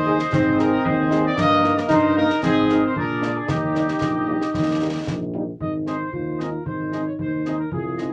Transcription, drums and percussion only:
0.19 snare medium
0.33 concert bass drum medium
0.33 snare medium
0.59 snare soft
0.85 concert bass drum medium
1.11 snare medium
1.38 concert bass drum medium
1.38 snare medium
1.38 crash soft
1.64 snare soft
1.78 snare medium
1.90 concert bass drum medium
1.90 snare medium
2.30 snare medium
2.43 concert bass drum medium
2.43 snare medium
2.69 snare soft
2.96 concert bass drum medium
3.22 snare medium
3.48 concert bass drum medium
3.48 snare medium
3.75 snare soft
3.88 snare soft
4.01 concert bass drum medium
4.01 snare medium
4.42 snare medium
4.54 concert bass drum medium
4.54 snare medium
5.07 concert bass drum medium
5.07 snare medium
5.60 concert bass drum medium
5.87 snare soft
6.13 concert bass drum soft
6.40 snare soft
6.66 concert bass drum medium
6.92 snare soft
7.19 concert bass drum medium
7.45 snare soft
7.71 concert bass drum medium
7.98 snare soft

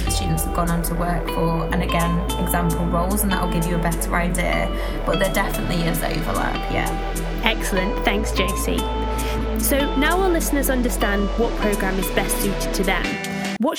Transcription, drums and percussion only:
0.38 shaker medium
0.68 shaker medium
2.00 shaker medium
2.30 shaker medium
2.70 shaker medium
3.11 shaker medium
3.62 shaker medium
3.92 shaker medium
5.24 shaker medium
5.54 shaker medium
5.95 shaker medium
6.35 shaker medium
6.86 shaker medium
7.16 shaker medium
8.49 shaker medium
8.78 shaker medium
9.19 shaker medium
9.60 shaker medium
10.11 shaker medium
10.41 shaker medium
11.73 shaker medium
12.03 shaker medium
12.43 shaker medium
12.84 shaker medium
13.04 snare soft
13.24 closed hi-hat medium
13.45 snare soft
13.45 closed hi-hat soft

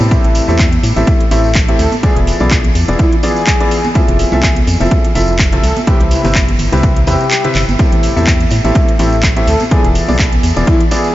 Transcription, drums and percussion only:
0.00 tambourine medium
0.00 high conga medium
0.11 kick loud
0.11 closed hi-hat medium
0.11 tambourine soft
0.24 closed hi-hat soft
0.35 open hi-hat loud
0.35 tambourine medium
0.49 tambourine medium
0.49 high conga medium
0.59 kick loud
0.59 clap loud
0.59 closed hi-hat medium
0.59 tambourine soft
0.72 closed hi-hat medium
0.72 high conga medium
0.83 open hi-hat loud
0.83 tambourine medium
0.96 closed hi-hat soft
0.96 tambourine medium
0.96 high conga medium
1.07 kick loud
1.07 closed hi-hat medium
1.07 tambourine soft
1.21 closed hi-hat soft
1.31 open hi-hat loud
1.31 tambourine loud
1.44 tambourine medium
1.55 kick loud
1.55 clap loud
1.55 closed hi-hat medium
1.69 closed hi-hat soft
1.79 open hi-hat loud
1.79 tambourine medium
1.92 closed hi-hat soft
1.92 tambourine medium
1.92 high conga medium
2.03 kick loud
2.03 closed hi-hat medium
2.03 tambourine soft
2.16 closed hi-hat medium
2.27 open hi-hat loud
2.27 tambourine medium
2.40 tambourine soft
2.40 high conga medium
2.51 kick loud
2.51 clap loud
2.51 closed hi-hat medium
2.51 tambourine soft
2.64 closed hi-hat medium
2.64 high conga medium
2.75 open hi-hat loud
2.75 tambourine medium
2.88 closed hi-hat soft
2.88 tambourine soft
2.88 high conga medium
2.99 kick loud
2.99 closed hi-hat medium
2.99 tambourine soft
3.12 closed hi-hat medium
3.23 open hi-hat loud
3.23 tambourine medium
3.36 tambourine medium
3.47 kick loud
3.47 clap loud
3.47 closed hi-hat medium
3.47 tambourine soft
3.60 closed hi-hat medium
3.71 open hi-hat loud
3.71 tambourine medium
3.84 closed hi-hat soft
3.84 tambourine soft
3.84 high conga medium
3.95 kick loud
3.95 closed hi-hat medium
3.95 tambourine soft
4.08 closed hi-hat medium
4.19 open hi-hat loud
4.19 tambourine medium
4.32 tambourine soft
4.32 high conga medium
4.43 kick loud
4.43 clap loud
4.43 closed hi-hat medium
4.43 tambourine soft
4.56 closed hi-hat medium
4.56 high conga medium
4.67 open hi-hat loud
4.67 tambourine medium
4.80 closed hi-hat soft
4.80 tambourine medium
4.80 high conga medium
4.91 kick loud
4.91 closed hi-hat medium
5.05 closed hi-hat medium
5.15 open hi-hat loud
5.15 tambourine medium
5.28 tambourine soft
5.39 kick loud
5.39 clap loud
5.39 closed hi-hat medium
5.53 closed hi-hat medium
5.63 open hi-hat loud
5.63 tambourine medium
5.77 closed hi-hat soft
5.77 tambourine soft
5.77 high conga medium
5.87 kick loud
5.87 closed hi-hat medium
5.87 tambourine soft
6.01 closed hi-hat medium
6.11 open hi-hat loud
6.11 tambourine medium
6.24 open hi-hat medium
6.24 tambourine medium
6.24 high conga medium
6.35 kick loud
6.35 clap loud
6.35 closed hi-hat medium
6.35 tambourine soft
6.48 closed hi-hat medium
6.48 high conga medium
6.59 open hi-hat loud
6.59 tambourine medium
6.72 closed hi-hat soft
6.72 tambourine soft
6.72 high conga medium
6.83 kick loud
6.83 closed hi-hat medium
6.83 tambourine soft
6.97 closed hi-hat medium
7.07 open hi-hat loud
7.07 tambourine medium
7.20 closed hi-hat soft
7.20 tambourine soft
7.31 clap loud
7.31 closed hi-hat medium
7.31 tambourine soft
7.45 closed hi-hat medium
7.55 clap medium
7.55 open hi-hat loud
7.55 tambourine medium
7.69 closed hi-hat soft
7.69 tambourine soft
7.69 high conga loud
7.79 kick loud
7.79 closed hi-hat medium
7.79 tambourine soft
7.92 closed hi-hat medium
8.03 open hi-hat loud
8.03 tambourine medium
8.17 tambourine medium
8.17 high conga medium
8.27 kick loud
8.27 clap loud
8.27 closed hi-hat medium
8.27 tambourine soft
8.41 closed hi-hat medium
8.41 high conga medium
8.50 open hi-hat loud
8.50 tambourine medium
8.65 closed hi-hat soft
8.65 tambourine medium
8.65 high conga medium
8.75 kick loud
8.75 closed hi-hat medium
8.75 tambourine soft
8.89 closed hi-hat medium
8.99 open hi-hat loud
8.99 tambourine medium
9.12 tambourine medium
9.23 kick loud
9.23 clap loud
9.23 closed hi-hat medium
9.23 tambourine soft
9.37 closed hi-hat medium
9.47 open hi-hat loud
9.47 tambourine medium
9.60 closed hi-hat soft
9.60 tambourine medium
9.60 high conga medium
9.71 kick loud
9.71 closed hi-hat medium
9.71 tambourine soft
9.85 closed hi-hat medium
9.95 open hi-hat loud
9.95 tambourine loud
10.08 tambourine medium
10.08 high conga loud
10.19 kick loud
10.19 clap loud
10.19 closed hi-hat medium
10.19 tambourine soft
10.33 closed hi-hat medium
10.33 high conga medium
10.43 open hi-hat loud
10.43 tambourine medium
10.56 closed hi-hat soft
10.56 tambourine medium
10.56 high conga medium
10.67 kick loud
10.67 closed hi-hat medium
10.81 closed hi-hat medium
10.91 open hi-hat loud
10.91 tambourine medium
11.04 tambourine medium

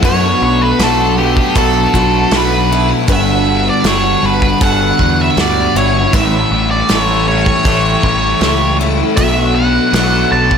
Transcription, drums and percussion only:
0.03 kick loud
0.03 open hi-hat medium
0.79 snare loud
0.79 open hi-hat soft
1.37 kick medium
1.55 kick loud
1.55 open hi-hat soft
1.94 kick medium
2.31 snare loud
2.31 open hi-hat medium
3.08 kick loud
3.08 open hi-hat soft
3.84 snare loud
3.84 open hi-hat medium
4.42 kick medium
4.61 kick loud
4.61 open hi-hat soft
4.99 kick medium
5.37 snare loud
5.37 open hi-hat soft
6.13 kick loud
6.13 open hi-hat medium
6.89 snare loud
6.89 open hi-hat medium
7.46 kick medium
7.65 kick loud
7.65 open hi-hat soft
8.03 kick medium
8.41 snare loud
8.41 open hi-hat soft
9.17 kick loud
9.17 open hi-hat medium
9.94 snare loud
9.94 open hi-hat medium
10.51 kick medium

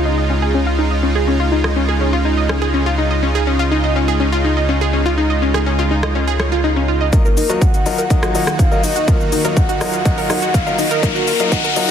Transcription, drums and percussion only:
1.64 cross-stick medium
2.49 cross-stick medium
5.54 cross-stick medium
6.03 cross-stick medium
6.40 cross-stick medium
7.13 kick loud
7.13 closed hi-hat medium
7.13 shaker soft
7.25 shaker soft
7.37 open hi-hat loud
7.37 shaker medium
7.50 closed hi-hat medium
7.50 shaker soft
7.62 kick loud
7.62 closed hi-hat medium
7.62 shaker soft
7.74 closed hi-hat soft
7.74 shaker soft
7.86 open hi-hat loud
7.86 shaker medium
7.98 closed hi-hat medium
7.98 shaker soft
8.10 kick loud
8.10 closed hi-hat medium
8.10 shaker soft
8.23 cross-stick medium
8.23 closed hi-hat soft
8.23 shaker soft
8.35 open hi-hat loud
8.35 shaker medium
8.47 cross-stick medium
8.47 closed hi-hat medium
8.47 shaker soft
8.59 kick loud
8.59 closed hi-hat medium
8.59 shaker soft
8.72 shaker soft
8.84 open hi-hat medium
8.84 shaker medium
8.96 closed hi-hat medium
8.96 shaker soft
9.08 kick loud
9.08 closed hi-hat medium
9.08 shaker soft
9.20 shaker soft
9.32 open hi-hat loud
9.32 shaker medium
9.45 closed hi-hat medium
9.45 shaker soft
9.57 kick loud
9.57 closed hi-hat medium
9.57 shaker soft
9.69 closed hi-hat soft
9.69 shaker soft
9.81 cross-stick medium
9.81 open hi-hat loud
9.81 shaker medium
9.93 closed hi-hat medium
9.93 shaker soft
10.05 kick loud
10.05 closed hi-hat medium
10.05 shaker soft
10.18 open hi-hat medium
10.18 shaker soft
10.30 cross-stick medium
10.30 open hi-hat loud
10.30 shaker medium
10.42 closed hi-hat medium
10.42 shaker soft
10.54 kick loud
10.54 closed hi-hat medium
10.54 shaker soft
10.67 shaker soft
10.79 open hi-hat loud
10.79 shaker medium
10.91 closed hi-hat medium
10.91 shaker soft
11.03 kick loud
11.03 closed hi-hat medium
11.03 shaker soft
11.16 shaker soft
11.27 open hi-hat loud
11.27 shaker medium
11.40 closed hi-hat medium
11.40 shaker soft
11.52 kick loud
11.52 closed hi-hat medium
11.52 shaker soft
11.64 closed hi-hat soft
11.64 shaker soft
11.76 open hi-hat loud
11.76 shaker medium

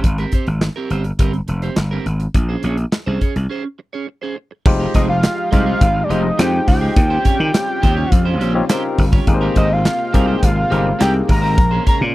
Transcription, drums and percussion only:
0.04 kick loud
0.04 closed hi-hat medium
0.18 closed hi-hat soft
0.32 kick medium
0.32 closed hi-hat medium
0.47 closed hi-hat soft
0.61 snare loud
0.61 clap medium
0.90 closed hi-hat medium
1.04 closed hi-hat medium
1.19 kick loud
1.19 closed hi-hat medium
1.33 closed hi-hat soft
1.48 closed hi-hat medium
1.62 closed hi-hat medium
1.77 snare loud
1.77 clap loud
2.06 closed hi-hat medium
2.20 closed hi-hat soft
2.34 kick loud
2.34 closed hi-hat medium
2.63 closed hi-hat medium
2.78 closed hi-hat medium
2.92 snare medium
2.92 clap medium
3.21 kick medium
3.21 closed hi-hat medium
3.36 closed hi-hat medium
4.66 kick loud
4.66 crash loud
4.94 kick medium
4.94 closed hi-hat medium
5.23 snare loud
5.23 clap medium
5.23 closed hi-hat medium
5.52 kick medium
5.52 closed hi-hat medium
5.81 kick loud
5.81 closed hi-hat medium
6.11 closed hi-hat medium
6.39 snare loud
6.39 clap loud
6.39 closed hi-hat loud
6.68 kick medium
6.68 open hi-hat medium
6.96 kick loud
6.96 closed hi-hat medium
7.25 kick medium
7.25 closed hi-hat medium
7.54 snare loud
7.54 clap medium
7.54 closed hi-hat medium
7.83 kick medium
7.83 closed hi-hat medium
8.12 kick loud
8.12 closed hi-hat medium
8.41 closed hi-hat medium
8.69 snare loud
8.69 clap loud
8.69 closed hi-hat loud
8.98 kick medium
8.98 open hi-hat medium
9.13 kick loud
9.27 kick loud
9.27 closed hi-hat medium
9.56 kick medium
9.56 closed hi-hat medium
9.85 snare loud
9.85 clap medium
9.85 closed hi-hat medium
10.14 kick medium
10.14 closed hi-hat medium
10.43 kick loud
10.43 closed hi-hat loud
10.72 closed hi-hat medium
11.00 snare loud
11.00 clap medium
11.00 closed hi-hat medium
11.29 kick loud
11.29 open hi-hat medium
11.58 kick loud
11.58 closed hi-hat loud
11.87 kick medium
11.87 closed hi-hat medium

